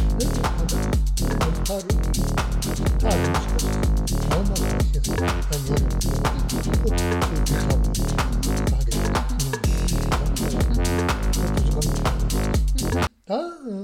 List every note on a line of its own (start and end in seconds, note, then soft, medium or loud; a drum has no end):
0.00 0.19 G#1 medium
0.10 closed hi-hat medium
0.10 shaker soft
0.20 0.67 D#1 loud
0.20 snare soft
0.20 closed hi-hat medium
0.20 open hi-hat loud
0.20 shaker medium
0.34 snare medium
0.34 shaker soft
0.44 kick loud
0.44 snare loud
0.44 clap loud
0.44 closed hi-hat loud
0.44 closed hi-hat medium
0.44 shaker soft
0.58 closed hi-hat soft
0.58 shaker soft
0.69 0.91 G#1 medium
0.69 closed hi-hat medium
0.69 open hi-hat loud
0.69 shaker medium
0.82 closed hi-hat soft
0.82 shaker soft
0.93 kick loud
0.93 closed hi-hat medium
0.93 shaker soft
1.07 closed hi-hat medium
1.07 shaker soft
1.17 1.40 D#1 loud
1.17 closed hi-hat medium
1.17 open hi-hat loud
1.17 shaker medium
1.31 cross-stick medium
1.31 shaker soft
1.41 1.64 F1 loud
1.41 kick loud
1.41 snare loud
1.41 clap loud
1.41 closed hi-hat medium
1.41 closed hi-hat loud
1.41 shaker soft
1.55 closed hi-hat medium
1.55 shaker soft
1.66 closed hi-hat medium
1.66 open hi-hat loud
1.66 shaker medium
1.79 closed hi-hat soft
1.79 shaker soft
1.90 2.12 F1 loud
1.90 kick loud
1.90 closed hi-hat medium
1.90 shaker soft
2.03 closed hi-hat medium
2.03 closed hi-hat soft
2.03 shaker soft
2.14 2.61 D#1 loud
2.14 closed hi-hat medium
2.14 open hi-hat loud
2.14 shaker medium
2.27 closed hi-hat soft
2.27 shaker soft
2.38 kick loud
2.38 snare loud
2.38 clap loud
2.38 closed hi-hat medium
2.38 closed hi-hat loud
2.38 shaker soft
2.52 closed hi-hat medium
2.52 shaker soft
2.62 2.74 F1 loud
2.62 snare soft
2.62 closed hi-hat medium
2.62 open hi-hat loud
2.62 shaker medium
2.76 2.98 F1 loud
2.76 snare soft
2.76 closed hi-hat soft
2.76 shaker soft
2.86 kick loud
2.86 closed hi-hat medium
2.86 shaker soft
3.00 3.33 F2 medium
3.00 closed hi-hat medium
3.00 shaker soft
3.11 closed hi-hat medium
3.11 open hi-hat loud
3.11 shaker medium
3.24 cross-stick medium
3.24 shaker soft
3.34 3.57 G#1 loud
3.34 kick loud
3.34 snare loud
3.34 clap loud
3.34 closed hi-hat medium
3.34 shaker soft
3.48 closed hi-hat soft
3.48 closed hi-hat medium
3.48 shaker soft
3.59 4.06 G#1 loud
3.59 closed hi-hat medium
3.59 open hi-hat loud
3.59 shaker medium
3.73 closed hi-hat soft
3.73 shaker soft
3.83 kick loud
3.83 closed hi-hat medium
3.83 shaker soft
3.97 closed hi-hat medium
3.97 shaker soft
4.07 4.54 D#1 loud
4.07 closed hi-hat medium
4.07 open hi-hat loud
4.07 shaker medium
4.21 snare medium
4.21 shaker soft
4.31 kick loud
4.31 snare loud
4.31 clap loud
4.31 closed hi-hat medium
4.31 shaker soft
4.45 closed hi-hat medium
4.45 shaker soft
4.56 4.78 G#1 loud
4.56 closed hi-hat medium
4.56 open hi-hat loud
4.56 shaker medium
4.69 closed hi-hat soft
4.69 shaker soft
4.80 kick loud
4.80 closed hi-hat medium
4.80 shaker soft
4.94 closed hi-hat medium
4.94 shaker soft
5.04 5.16 F1 loud
5.04 closed hi-hat medium
5.04 open hi-hat loud
5.04 shaker medium
5.18 5.40 F2 loud
5.18 cross-stick medium
5.18 shaker soft
5.28 kick loud
5.28 snare loud
5.28 clap loud
5.28 closed hi-hat medium
5.28 shaker soft
5.42 closed hi-hat medium
5.42 shaker soft
5.53 closed hi-hat medium
5.53 open hi-hat loud
5.53 shaker medium
5.66 5.75 G#1 medium
5.66 closed hi-hat soft
5.66 shaker soft
5.77 5.99 F1 medium
5.77 kick loud
5.77 closed hi-hat medium
5.77 shaker medium
5.91 closed hi-hat soft
5.91 closed hi-hat medium
5.91 shaker soft
6.01 6.48 D#1 loud
6.01 closed hi-hat medium
6.01 open hi-hat loud
6.01 shaker medium
6.14 closed hi-hat soft
6.14 shaker soft
6.25 kick loud
6.25 snare loud
6.25 clap loud
6.25 closed hi-hat loud
6.25 closed hi-hat medium
6.25 shaker soft
6.39 closed hi-hat medium
6.39 shaker soft
6.49 6.61 F1 loud
6.49 snare soft
6.49 closed hi-hat medium
6.49 open hi-hat loud
6.49 shaker medium
6.63 6.85 F1 loud
6.63 snare medium
6.63 closed hi-hat soft
6.63 shaker soft
6.74 kick loud
6.74 closed hi-hat medium
6.74 shaker soft
6.87 7.20 F2 medium
6.87 closed hi-hat medium
6.87 shaker soft
6.98 closed hi-hat medium
6.98 open hi-hat loud
6.98 shaker medium
7.12 cross-stick medium
7.12 shaker soft
7.22 7.44 G#1 loud
7.22 kick loud
7.22 snare loud
7.22 clap loud
7.22 closed hi-hat medium
7.22 shaker soft
7.36 closed hi-hat medium
7.36 closed hi-hat soft
7.36 shaker soft
7.46 7.93 G#1 loud
7.46 closed hi-hat medium
7.46 open hi-hat loud
7.46 shaker medium
7.60 closed hi-hat soft
7.60 shaker soft
7.70 kick loud
7.70 closed hi-hat medium
7.70 shaker soft
7.84 closed hi-hat medium
7.84 shaker soft
7.94 8.41 D#1 loud
7.94 closed hi-hat medium
7.94 open hi-hat loud
7.94 shaker medium
8.08 snare medium
8.08 closed hi-hat soft
8.08 shaker soft
8.19 kick loud
8.19 snare loud
8.19 clap loud
8.19 closed hi-hat medium
8.19 shaker soft
8.33 closed hi-hat medium
8.33 shaker soft
8.43 8.65 G#1 loud
8.43 closed hi-hat medium
8.43 open hi-hat loud
8.43 shaker medium
8.57 closed hi-hat soft
8.57 shaker soft
8.67 kick loud
8.67 closed hi-hat medium
8.67 shaker soft
8.81 closed hi-hat medium
8.81 shaker soft
8.91 9.14 G1 loud
8.91 snare loud
8.91 closed hi-hat medium
8.91 open hi-hat loud
8.91 shaker medium
9.05 cross-stick medium
9.05 closed hi-hat soft
9.05 shaker soft
9.15 kick loud
9.15 snare loud
9.15 clap loud
9.15 closed hi-hat medium
9.15 shaker soft
9.29 closed hi-hat medium
9.29 shaker soft
9.40 closed hi-hat medium
9.40 open hi-hat loud
9.40 shaker medium
9.53 cross-stick medium
9.53 closed hi-hat soft
9.53 shaker soft
9.64 9.86 F1 loud
9.64 kick loud
9.64 closed hi-hat medium
9.64 crash medium
9.64 shaker soft
9.77 closed hi-hat soft
9.77 closed hi-hat medium
9.77 shaker soft
9.88 10.35 D#1 loud
9.88 closed hi-hat medium
9.88 open hi-hat loud
9.88 shaker medium
10.02 closed hi-hat soft
10.02 shaker soft
10.12 kick loud
10.12 snare loud
10.12 clap loud
10.12 closed hi-hat medium
10.12 shaker soft
10.26 closed hi-hat medium
10.26 shaker soft
10.36 10.48 F1 loud
10.36 snare medium
10.36 closed hi-hat medium
10.36 open hi-hat loud
10.36 shaker medium
10.50 10.72 F1 loud
10.50 snare medium
10.50 closed hi-hat soft
10.50 shaker soft
10.60 kick loud
10.60 closed hi-hat medium
10.60 shaker soft
10.74 11.07 F2 medium
10.74 closed hi-hat medium
10.74 shaker soft
10.85 closed hi-hat medium
10.85 open hi-hat loud
10.85 shaker medium
10.99 cross-stick medium
10.99 shaker soft
11.09 11.31 G#1 loud
11.09 kick loud
11.09 snare loud
11.09 clap loud
11.09 closed hi-hat medium
11.09 shaker soft
11.23 closed hi-hat soft
11.23 closed hi-hat medium
11.23 shaker soft
11.33 11.80 G#1 loud
11.33 closed hi-hat medium
11.33 open hi-hat loud
11.33 shaker medium
11.47 closed hi-hat soft
11.47 shaker soft
11.57 kick loud
11.57 closed hi-hat medium
11.57 shaker soft
11.71 closed hi-hat medium
11.71 shaker soft
11.81 12.28 D#1 loud
11.81 closed hi-hat medium
11.81 open hi-hat loud
11.81 shaker medium
11.95 snare medium
11.95 shaker soft
12.06 kick loud
12.06 snare loud
12.06 clap loud
12.06 closed hi-hat medium
12.06 shaker soft
12.20 closed hi-hat medium
12.20 shaker soft
12.30 12.53 G#1 loud
12.30 closed hi-hat medium
12.30 open hi-hat loud
12.30 shaker medium
12.44 closed hi-hat soft
12.44 shaker soft
12.54 kick loud
12.54 closed hi-hat medium
12.54 closed hi-hat loud
12.54 shaker soft
12.68 closed hi-hat medium
12.68 shaker soft
12.78 12.90 F1 loud
12.78 closed hi-hat medium
12.78 open hi-hat loud
12.78 shaker medium
12.92 13.07 F2 loud
12.92 cross-stick medium
12.92 shaker soft
13.03 kick loud
13.03 snare loud
13.03 clap loud
13.03 closed hi-hat medium
13.03 shaker soft